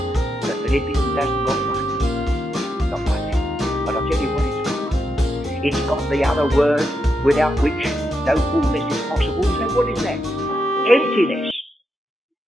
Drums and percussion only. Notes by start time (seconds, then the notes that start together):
0.15 kick, closed hi-hat, tambourine
0.41 snare, closed hi-hat, tambourine
0.68 kick, closed hi-hat, tambourine
0.94 kick, closed hi-hat, tambourine
1.21 closed hi-hat, tambourine
1.47 snare, closed hi-hat, tambourine
1.74 closed hi-hat, tambourine
1.87 snare
2.00 kick, closed hi-hat, tambourine
2.27 kick, closed hi-hat, tambourine
2.53 snare, closed hi-hat, tambourine
2.80 kick, closed hi-hat, tambourine
2.95 snare
3.06 kick, closed hi-hat, tambourine
3.32 kick, closed hi-hat, tambourine
3.59 snare, closed hi-hat, tambourine
3.86 closed hi-hat, tambourine
4.11 kick, closed hi-hat, tambourine
4.38 kick, closed hi-hat, tambourine
4.51 closed hi-hat
4.64 snare, closed hi-hat, tambourine
4.91 kick, closed hi-hat, tambourine
5.18 kick, closed hi-hat, tambourine
5.44 closed hi-hat, tambourine
5.71 snare, closed hi-hat, tambourine
5.85 closed hi-hat
5.97 closed hi-hat, tambourine
6.12 snare
6.24 kick, closed hi-hat, tambourine
6.50 kick, closed hi-hat, tambourine
6.77 snare, closed hi-hat, tambourine
7.04 kick, closed hi-hat, tambourine
7.31 closed hi-hat, tambourine
7.57 kick, closed hi-hat, tambourine
7.83 snare, closed hi-hat, tambourine
7.98 closed hi-hat
8.11 closed hi-hat, tambourine
8.24 snare
8.36 kick, closed hi-hat, tambourine
8.63 kick, closed hi-hat, tambourine
8.76 closed hi-hat
8.90 snare, closed hi-hat, tambourine
9.16 kick, closed hi-hat, tambourine
9.42 kick, closed hi-hat, tambourine
9.69 closed hi-hat, tambourine
9.95 snare, closed hi-hat, tambourine
10.23 closed hi-hat, tambourine
10.37 snare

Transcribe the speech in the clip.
But Philippians hasn't got one. Not like that. But I'll tell you what it's got. It's got the other word without which no fullness is possible. You say, what is that? Emptiness.